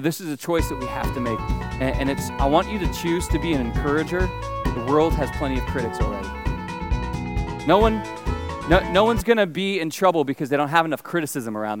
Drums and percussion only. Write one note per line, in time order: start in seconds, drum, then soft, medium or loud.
0.59 kick medium
0.59 cross-stick medium
0.59 muted conga soft
0.59 low agogo medium
0.59 shekere medium
0.81 closed hi-hat soft
0.81 shekere medium
0.93 shekere soft
1.03 kick medium
1.03 cross-stick medium
1.03 high conga medium
1.03 low agogo medium
1.03 shekere medium
1.16 shekere soft
1.26 cross-stick medium
1.26 closed hi-hat medium
1.26 low agogo medium
1.26 shekere medium
1.38 shekere soft
1.48 kick medium
1.48 muted conga soft
1.48 high conga medium
1.48 shekere medium
1.61 cross-stick medium
1.61 low agogo medium
1.71 closed hi-hat soft
1.71 muted conga soft
1.71 shekere medium
1.83 shekere soft
1.94 kick medium
1.94 shekere medium
2.06 cross-stick medium
2.06 low agogo medium
2.06 shekere soft
2.17 closed hi-hat soft
2.17 muted conga soft
2.17 high conga medium
2.17 shekere medium
2.39 kick medium
2.39 cross-stick medium
2.39 muted conga soft
2.39 low agogo medium
2.39 shekere medium
2.62 closed hi-hat soft
2.62 shekere medium
2.75 shekere soft
2.84 kick medium
2.84 cross-stick medium
2.84 high conga medium
2.84 low agogo medium
2.84 shekere medium
2.96 shekere soft
3.07 cross-stick medium
3.07 closed hi-hat soft
3.07 low agogo medium
3.07 shekere medium
3.19 shekere soft
3.30 kick medium
3.30 muted conga soft
3.30 shekere medium
3.42 cross-stick medium
3.42 low agogo medium
3.53 closed hi-hat soft
3.53 muted conga soft
3.53 high conga medium
3.53 shekere medium
3.64 shekere soft
3.74 kick medium
3.74 high conga medium
3.74 shekere medium
3.86 cross-stick medium
3.86 low agogo medium
3.86 shekere soft
3.98 closed hi-hat soft
3.98 muted conga soft
3.98 shekere medium
4.20 kick medium
4.20 cross-stick medium
4.20 muted conga soft
4.20 low agogo medium
4.20 shekere medium
4.42 closed hi-hat soft
4.42 shekere medium
4.56 shekere soft
4.65 kick medium
4.65 cross-stick medium
4.65 high conga medium
4.65 low agogo medium
4.65 shekere medium
4.79 shekere soft
4.88 cross-stick medium
4.88 closed hi-hat medium
4.88 low agogo medium
4.88 shekere medium
5.00 shekere soft
5.10 kick medium
5.10 muted conga soft
5.10 high conga medium
5.10 shekere medium
5.22 cross-stick medium
5.22 low agogo medium
5.33 closed hi-hat medium
5.33 muted conga soft
5.33 shekere medium
5.46 shekere soft
5.56 kick medium
5.56 shekere medium
5.67 cross-stick medium
5.67 low agogo medium
5.67 shekere soft
5.78 closed hi-hat soft
5.78 muted conga soft
5.78 high conga medium
5.78 shekere medium
6.00 kick medium
6.00 cross-stick medium
6.00 muted conga soft
6.00 low agogo medium
6.00 shekere medium
6.13 shekere soft
6.23 closed hi-hat soft
6.23 shekere medium
6.45 kick medium
6.45 cross-stick medium
6.45 high conga medium
6.45 low agogo medium
6.45 shekere medium
6.59 shekere soft
6.68 cross-stick medium
6.68 closed hi-hat soft
6.68 low agogo medium
6.68 shekere medium
6.81 shekere soft
6.91 kick medium
6.91 muted conga soft
6.91 shekere medium
7.03 cross-stick medium
7.03 low agogo medium
7.03 shekere soft
7.13 closed hi-hat soft
7.13 muted conga soft
7.13 high conga medium
7.13 shekere medium
7.27 shekere soft
7.36 kick medium
7.36 high conga medium
7.36 shekere medium
7.47 cross-stick medium
7.47 low agogo medium
7.47 shekere soft
7.59 closed hi-hat soft
7.59 muted conga soft
7.59 shekere medium
7.72 shekere soft
7.80 kick medium
7.80 cross-stick medium
7.80 closed hi-hat soft
7.80 muted conga soft
7.80 low agogo medium
7.80 shekere medium
8.04 closed hi-hat soft
8.04 shekere medium
8.16 closed hi-hat soft
8.16 shekere soft
8.26 kick medium
8.26 cross-stick medium
8.26 closed hi-hat soft
8.26 high conga medium
8.26 low agogo medium
8.26 shekere medium
8.39 shekere soft
8.49 cross-stick medium
8.49 closed hi-hat soft
8.49 low agogo medium
8.49 shekere medium
8.61 closed hi-hat soft
8.71 kick medium
8.71 closed hi-hat soft
8.71 muted conga soft
8.71 high conga medium
8.71 shekere medium
8.83 cross-stick medium
8.83 low agogo medium
8.83 shekere soft
8.94 closed hi-hat soft
8.94 muted conga soft
8.94 shekere medium
9.06 closed hi-hat soft
9.06 shekere soft
9.16 kick medium
9.16 closed hi-hat soft
9.16 high conga medium
9.16 shekere medium